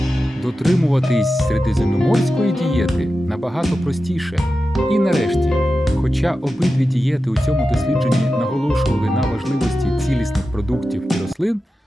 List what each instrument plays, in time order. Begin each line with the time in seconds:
Already playing: fingered electric bass C2, reed electric piano G3 C4 D#4
0.65 fingered electric bass C3, snare, closed hi-hat
1.03 clean electric guitar D#5, snare
1.39 fingered electric bass C2, clean electric guitar C5, kick, closed hi-hat
1.62 clean electric guitar A#4
1.76 reed electric piano G3 C4 F4, clean electric guitar G4, kick
1.98 fingered electric bass C3, clean electric guitar F4
2.14 clean electric guitar D#4, snare, closed hi-hat
2.37 clean electric guitar C4
2.55 clean electric guitar C4
2.73 fingered electric bass D#2
2.89 fingered electric bass F2, reed electric piano G#3 C4 F4, kick, closed hi-hat
3.63 fingered electric bass F2, snare, closed hi-hat
4.38 fingered electric bass D2, clean electric guitar A#4, kick, closed hi-hat
4.75 reed electric piano G#3 C4 G4, clean electric guitar C5, kick
5.13 clean electric guitar F4, snare, closed hi-hat
5.34 fingered electric bass D2
5.52 clean electric guitar C5
5.87 fingered electric bass C2, reed electric piano G3 C4 D#4, kick, closed hi-hat
6.46 snare
6.62 fingered electric bass C3, snare, closed hi-hat
7.36 fingered electric bass C2, clean electric guitar D#5, kick, closed hi-hat
7.59 clean electric guitar F5
7.73 reed electric piano G3 C4 D#4, clean electric guitar D#5, kick
7.94 fingered electric bass C3, clean electric guitar C5
8.12 clean electric guitar D#5, snare, closed hi-hat
8.33 clean electric guitar C5
8.49 clean electric guitar A#4
8.69 fingered electric bass C2, clean electric guitar C5
8.86 fingered electric bass G2, reed electric piano G3 C4 D#4, clean electric guitar A#4, kick, closed hi-hat
9.07 clean electric guitar G4
9.23 clean electric guitar A#4, kick
9.44 clean electric guitar G4, snare
9.61 fingered electric bass C2, clean electric guitar F#4, snare, closed hi-hat
9.82 clean electric guitar F4
9.98 clean electric guitar D#4, snare
10.35 fingered electric bass B1, kick, closed hi-hat
10.72 reed electric piano G3 C4 D4
11.10 reed electric piano G5, snare, closed hi-hat